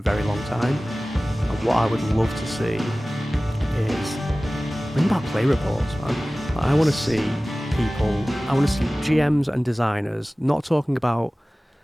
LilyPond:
<<
  \new Staff \with { instrumentName = "Transistor combo organ" } { \time 4/4 \key d \mixolydian \tempo 4 = 110 <a' d'' fis''>8 <a' d'' fis''>8 <a' d'' fis''>8 <a' d'' fis''>8 <a' d'' fis''>8 <a' d'' fis''>8 <a' d'' fis''>8 <a' d'' e''>8 | <a' d'' fis''>8 <a' d'' fis''>8 <a' d'' fis''>8 <a' d'' fis''>8 <a' d'' fis''>8 <a' d'' fis''>8 <g' d'' g''>8 <g' d'' g''>8 | <a' d'' fis''>8 <a' d'' fis''>8 <a' d'' e''>8 <a' d'' fis''>8 <a' d'' fis''>8 <a' d'' fis''>8 <a' d'' fis''>8 <a' d'' fis''>8 | <a' d'' fis''>8 <a' d'' fis''>8 <a' d'' fis''>8 <a' d'' a'' b''>8 <g' c'' g'' a''>8 <g' c'' g''>8 <g' c'' e'' g''>8 <g' c'' d'' g''>8 |
<a' d'' fis''>8 r2. r8 | }
  \new Staff \with { instrumentName = "Distorted electric guitar" } { \clef bass \time 4/4 \key d \mixolydian <d, a, d>8 <d, a,>8 <d, a,>8 <d, a, d>8 <d, a,>8 <d, a,>8 <d, a, d>8 <d, a,>8 | <d, a, d>8 <d, a,>8 <d, a,>8 <d, a, d>8 <d, a,>8 <d, a,>8 <g, d g>8 <g, d>8 | <d, a, d>8 <d, a,>8 <d, a,>8 <d, a, d>8 <d, a,>8 <d, a,>8 <d, a, d>8 <d, a,>8 | <d, a, d>8 <d, a,>8 <d, a,>8 <d, a, d>8 <c g c'>8 <c g>8 <c g c'>8 <c g>8 |
<d, a, d>8 r2. r8 | }
  \new DrumStaff \with { instrumentName = "Drums" } \drummode { \time 4/4 <hho bd>8 hho8 <hho sn>8 hho8 <hho bd>8 <hho bd>16 sn16 <hho sn>8 hho16 bd16 | <hho bd>8 hho8 <hho sn>8 hho8 <hho bd>8 <hho bd>8 <hho sn>8 hho16 bd16 | <hho bd>8 hho8 <hho sn>8 hho8 <hho bd>8 <hho bd>8 <hho sn>8 hho16 bd16 | <hho bd>8 hho8 <hho sn>8 hho8 <hho bd>8 <hho bd>8 <hho sn>8 hho16 bd16 |
<bd sn>4 r4 r4 r4 | }
>>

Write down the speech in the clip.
very long time. And what I would love to see is bring back play reports, man. Like, I want to see people, I want to see GMs and designers not talking about